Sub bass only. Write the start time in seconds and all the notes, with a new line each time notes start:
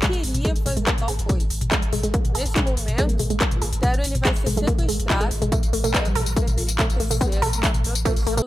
0.14 G#1
0.24 G#1
0.35 G#1
0.56 G#1
0.66 G#1
0.77 G#1
0.98 G#1
1.08 G#1
1.19 G#1
1.40 G#1
1.50 G#1
1.61 G#1
1.82 G#1
1.93 G#1
2.04 G#1
2.25 G#1
2.35 G#1
2.46 G#1
2.67 G#1
2.77 G#1
2.88 G#1
3.09 G#1
3.19 G#1
3.30 G#1
3.51 G#1
3.62 G#1
3.73 G#1
3.94 G#1
4.04 G#1
4.15 G#1
4.36 G#1
4.46 G#1
4.57 G#1
4.78 G#1
4.89 G#1
4.99 G#1
5.21 G#1
5.31 G#1
5.42 G#1
5.63 A1
5.73 A1
5.84 A1
6.05 A1
6.16 A1
6.26 A1
6.47 A1
6.58 A1
6.69 A1
6.90 A1
7.00 A1
7.11 A1
7.32 A1
7.42 A1
7.53 A1
7.74 A1
7.84 A1
7.95 A1
8.16 A1
8.26 A1
8.37 A1